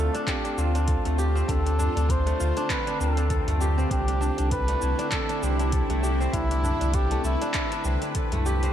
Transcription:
Already playing: synth drone D3 C4 F4, kora A3 D4 F4 A4, synth texture C4, muted trumpet A4
0.13 kora D4, closed hi-hat, tabla na, cabasa
0.21 muted trumpet A4
0.27 muted trumpet G4, kora D5, kick, clap, closed hi-hat, cabasa
0.44 kora D4, closed hi-hat, cabasa
0.58 sub bass D2, kora C4, muted trumpet F4, cabasa
0.75 kora D4, closed hi-hat, tabla tin, cabasa
0.88 kora A4, kick, closed hi-hat, cabasa
1.05 sub bass D2, kora A3, closed hi-hat, cabasa
1.18 kora G4, cabasa
1.35 kora C4, cabasa
1.48 sub bass D2, kora D4, muted trumpet A4, kick, closed hi-hat, cabasa
1.66 kora D4, closed hi-hat, cabasa
1.79 kora D4, tabla na, tabla ge, cabasa
1.96 sub bass D2, kora D4, closed hi-hat, tabla tin, cabasa
2.09 kora A4, muted trumpet C5, kick, closed hi-hat, cabasa
2.26 kora A3, closed hi-hat, tabla na, cabasa
2.38 sub bass D2, kora F4, tabla tin, cabasa
2.57 kora D4, closed hi-hat, tabla na, cabasa
2.70 muted trumpet B4, kora D5, kick, clap, closed hi-hat, cabasa
2.86 kora D4, closed hi-hat, tabla tin, cabasa
3.00 sub bass D2, kora C4, muted trumpet A4, cabasa
3.17 kora D4, closed hi-hat, cabasa
3.30 kora A4, kick, closed hi-hat, cabasa
3.47 sub bass D2, kora A3, closed hi-hat, tabla ge, cabasa
3.60 kora G4, tabla tin, cabasa
3.78 kora C4, cabasa
3.91 sub bass C2, synth drone D3 E4, kora D4, muted trumpet G4, kick, closed hi-hat, cabasa
4.08 kora D4, closed hi-hat, cabasa
4.21 kora D4, tabla na, cabasa
4.38 sub bass C2, kora D4, closed hi-hat, tabla tin, cabasa
4.51 kora A4, muted trumpet B4, kick, closed hi-hat, cabasa
4.68 kora A3, closed hi-hat, tabla na, cabasa
4.82 sub bass C2, kora E4, cabasa
4.99 kora D4, closed hi-hat, tabla na, cabasa
5.12 muted trumpet A4, kora D5, kick, clap, closed hi-hat, cabasa
5.29 kora D4, closed hi-hat, cabasa
5.43 sub bass C2, kora C4, muted trumpet G4, cabasa
5.59 kora D4, closed hi-hat, tabla tin, cabasa
5.72 kora A4, kick, closed hi-hat, cabasa
5.90 sub bass C2, kora A3, closed hi-hat, cabasa
6.02 kora G4, tabla tin, cabasa
6.20 kora C4, cabasa
6.32 sub bass C2, kora D4, muted trumpet E4, synth drone B4, kick, closed hi-hat, cabasa
6.51 kora D4, closed hi-hat, cabasa
6.63 kora D4, tabla na, tabla ge, cabasa
6.80 sub bass C2, kora D4, closed hi-hat, tabla tin, cabasa
6.94 muted trumpet G4, kora A4, kick, closed hi-hat, cabasa
7.11 kora A3, closed hi-hat, tabla na, cabasa
7.24 sub bass C2, muted trumpet E4, kora E4, tabla tin, cabasa
7.41 kora D4, closed hi-hat, tabla na, cabasa
7.54 kick, clap, closed hi-hat, cabasa
7.72 kora D4, closed hi-hat, tabla tin, cabasa
7.85 sub bass C2, kora C4, cabasa
8.02 kora D4, closed hi-hat, cabasa
8.15 kora A4, kick, closed hi-hat, cabasa
8.32 sub bass C2, kora A3, closed hi-hat, tabla ge, cabasa
8.46 kora G4, tabla tin, cabasa
8.63 kora C4, closed hi-hat, cabasa

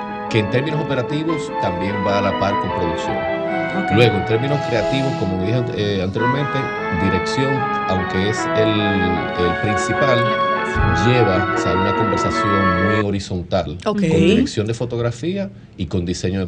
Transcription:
Already playing: cello section G#3, french horn section G#3 B3, clarinet D#5, violin section G#5, flute section G#5
0.08 double bass section G#1, viola section D#4 B4
0.27 double bass section A1, cello section A3, french horn section C#4, viola section C#4 A4, clarinet C#5, violin section A5, flute section A5
0.48 double bass section A1, viola section C#4 A4
0.68 double bass section A1, viola section C#4 A4, clarinet A4
0.88 double bass section A1, viola section C#4 A4
1.08 double bass section B1, timpani B2, french horn section A3 D#4, viola section D#4 A4
1.28 double bass section B1, cello section C4, viola section D#4 A4, violin section C6, flute section C6
1.48 double bass section B1, cello section A3, viola section D#4 A4, clarinet C5, violin section A5, flute section A5
1.68 double bass section B1, viola section D#4 A4
1.87 double bass section B1, cello section B3, viola section D#4 A4, clarinet B4, violin section B5, flute section B5
2.08 double bass section B1, viola section D#4 A4
2.28 double bass section B1, viola section D#4 A4, clarinet D#5
2.48 double bass section B1, viola section D#4 A4
2.68 double bass section C2, french horn section G3 E4, cello section A3, viola section E4 G4, clarinet C5, violin section A5, flute section A5
3.08 cello section G3, viola section E4 G4, clarinet E5, flute section G5, violin section G5
3.27 cello section E3, violin section E5, flute section E5
3.48 double bass section A1, cello section F#3, french horn section C4, viola section E4 C5, flute section F#5, violin section F#5, clarinet F#5
3.70 viola section C5
3.87 double bass section B1, french horn section A3 D#4, viola section D#4 A4
4.30 double bass section E2, timpani E2, cello section E3, french horn section G#3 E4, viola section E4 G#4, flute section E5, violin section E5, clarinet G#5
4.56 timpani E2
4.63 timpani E2
4.71 timpani E2, viola section G#4
4.79 timpani E2
4.86 timpani E2
4.93 timpani E2, viola section E4
5.02 timpani E2
5.09 timpani E2
5.16 timpani E2
5.24 timpani E2
5.31 timpani E2
5.37 timpani E2, viola section F#4
5.46 timpani E2
5.55 timpani E2
5.62 timpani E2
5.70 timpani E2
5.77 timpani E2
5.85 timpani E2
6.17 double bass section B1, cello section B2, french horn section B3, viola section B3, clarinet B4, oboe B4, flute section B5, violin section B5
6.37 double bass section G#1, cello section G#2, viola section G#3, french horn section G#3, clarinet G#4, oboe G#4, flute section G#5, violin section G#5
6.76 double bass section A1, cello section A2, french horn section A3, viola section A3, clarinet A4, flute section A5, violin section A5
6.81 oboe A4
7.56 double bass section G#1, cello section G#2, timpani C#3, viola section G#3, french horn section G#3, clarinet G#4, oboe G#4, flute section G#5, violin section G#5
7.96 double bass section F#1, cello section F#2, viola section F#3, french horn section F#3, clarinet F#4, oboe F#4, flute section F#5, violin section F#5
8.36 double bass section E1, cello section E2, french horn section E3, viola section E3, clarinet E4, oboe E4, violin section E5, flute section E5
8.76 double bass section G#1, cello section G#2, french horn section G#3, viola section G#3, clarinet G#4, oboe G#4, violin section G#5, flute section G#5
9.16 double bass section A1, cello section A2, french horn section A3 F#4, viola section C#4 F#4, clarinet F#4, oboe C#5, violin section F#5, flute section F#6
9.26 cello section A2, viola section F#3 A3
9.35 double bass section A1, cello section A2, viola section A3 C#4
9.45 cello section A2, viola section C#4 F#4
9.76 double bass section A1, cello section A2, viola section C#4 F#4
9.95 double bass section A1, cello section A2, viola section C#4 F#4, clarinet C#5, violin section C#6
10.07 cello section A2, viola section F#3 A3
10.16 double bass section A1, cello section A2, viola section A3 C#4
10.26 cello section A2, viola section C#4 F#4
10.36 double bass section A1, cello section A2, viola section F#3 A3
10.46 cello section A2, viola section A3 C#4
10.56 double bass section A1, cello section A2, viola section C#4 F#4, clarinet A4, violin section A5
10.66 cello section A2, viola section F#3 A3
10.75 double bass section A#1, cello section A#2, french horn section F#3 E4, viola section E4 F#4, clarinet G#4, oboe E5, violin section G#5
10.86 cello section A#2, viola section A#3 C#4
10.96 double bass section A#1, cello section A#2, viola section C#4 E4
11.06 cello section A#2, viola section E4 F#4
11.15 clarinet F#4, violin section F#5
11.35 double bass section A#1, cello section A#2, viola section E4 F#4
11.54 double bass section A#1, cello section A#2, viola section E4 F#4, clarinet A#4, violin section A#5
11.65 cello section A#2, viola section A#3 C#4
11.75 double bass section A#1, cello section A#2, viola section C#4 E4
11.85 cello section A#2, viola section E4 F#4
11.95 double bass section A#1, cello section A#2, viola section A#3 C#4
12.04 cello section A#2, viola section C#4 E4
12.15 double bass section A#1, cello section A#2, viola section E4 F#4
12.25 cello section A#2, viola section A#3 C#4
12.33 double bass section F#1, cello section F#2, french horn section A3, viola section E4 A4, clarinet C#5, violin section C#6, flute section A6

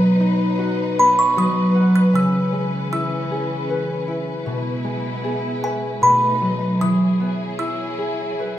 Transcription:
Already playing: harp B2 F#3 B3 G#4 B4, string section F#3 D#4 B4
0.20 harp D#4
0.59 harp F#4
0.98 harp B3, music box B5
1.19 music box C#6
1.37 harp F#3, music box D#6
1.75 harp F#5
1.96 music box F#6
2.13 harp C#3, string section E3 C#4, music box E6
2.53 harp G#3
2.92 harp E4, music box E6
3.31 harp G#4
3.70 harp B4
4.08 harp E4
4.46 string section B2 G#3 E4, harp B2
4.84 harp G#3
5.24 harp G#4
5.63 harp B4, music box G#5
6.01 harp B2, string section A3 D#4 B4, music box B5
6.41 harp F#3
6.80 harp E3, string section F#3 E4 G#4, music box D#6
7.20 harp B3
7.59 harp E4, music box E6
7.98 harp G#4
8.39 harp B4

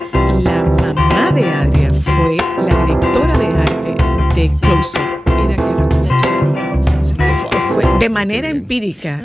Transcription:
0.01 muted clean electric guitar stroke, cajon slap
0.13 fingered electric bass C2, tine electric piano C3 E3 F3 G3, clean electric guitar F4 G4 C5, cajon slap
0.33 muted clean electric guitar stroke, cajon slap
0.46 tine electric piano C3 E3 F3 G3, muted fingered electric bass stroke, muted clean electric guitar stroke, cajon bass, cajon slap
0.64 fingered electric bass D2, muted clean electric guitar stroke, cajon slap
0.78 cajon bass
0.97 fingered electric bass D2, clean electric guitar F4 G4 C5, cajon slap
1.10 tine electric piano C3 E3 F3 G3, clean electric guitar F4 G4 C5, cajon slap
1.29 fingered electric bass D3, muted clean electric guitar stroke
1.42 clean electric guitar F4 G4 D5
1.61 fingered electric bass C#2, muted clean electric guitar stroke, cajon slap
1.74 fingered electric bass D2, cajon bass
1.93 cajon slap
2.06 fingered electric bass D2, clean electric guitar F4 G4 C5, cajon slap
2.26 cajon slap
2.39 clean electric guitar F4 G4 C5, cajon slap
2.58 tine electric piano C3 E3 F3 G3, muted clean electric guitar stroke, cajon slap
2.70 fingered electric bass C2, tine electric piano C3 E3 F3 A3, clean electric guitar F4 G4 C5, cajon bass
2.89 tine electric piano C3 E3 F3 G3, muted clean electric guitar stroke, cajon slap
3.02 clean electric guitar F4 G4 C5, muted fingered electric bass stroke, cajon bass, cajon slap
3.22 fingered electric bass C2, cajon slap
3.34 tine electric piano C3 E3 F3 A3, muted clean electric guitar stroke, cajon bass
3.54 fingered electric bass D2, muted clean electric guitar stroke, cajon slap
3.66 muted clean electric guitar stroke, cajon slap
3.86 muted clean electric guitar stroke, cajon slap
3.99 fingered electric bass C2, clean electric guitar F4 G4 C5, cajon bass
4.18 fingered electric bass C#2, clean electric guitar F4 G4 C5, cajon slap
4.30 fingered electric bass D2, cajon bass
4.50 cajon slap
4.63 fingered electric bass D2, clean electric guitar F4 G4 C5, cajon bass
4.82 cajon slap
4.94 clean electric guitar F4 G4 C5, cajon slap
5.14 muted clean electric guitar stroke, cajon slap
5.26 fingered electric bass C2, tine electric piano C3 E3 F3 A3, clean electric guitar F4 G4 C5, cajon bass
5.46 muted clean electric guitar stroke, cajon slap
5.58 tine electric piano C3 E3 F3 A3, muted clean electric guitar stroke, cajon bass, cajon slap
5.78 fingered electric bass D2, muted clean electric guitar stroke, cajon slap
5.91 fingered electric bass D2, cajon bass
6.10 fingered electric bass C3, clean electric guitar F4 G4 C5, cajon slap
6.23 tine electric piano C3 E3 F3 G3, clean electric guitar F4 G4 C5, cajon slap
6.42 fingered electric bass D3, muted clean electric guitar stroke, cajon slap
6.55 clean electric guitar F4 G4 D5
6.74 fingered electric bass C#2, muted clean electric guitar stroke, cajon slap
6.87 fingered electric bass D2, cajon bass
7.06 cajon slap
7.19 fingered electric bass D2, clean electric guitar F4 G4 C5, cajon slap
7.39 cajon slap
7.51 clean electric guitar F4 G4 C5, cajon slap
7.70 tine electric piano C3 E3 F3 A3, muted clean electric guitar stroke, cajon slap
7.83 fingered electric bass C2, tine electric piano C3 E3 F3 G3, clean electric guitar F4 G4 C5, cajon bass

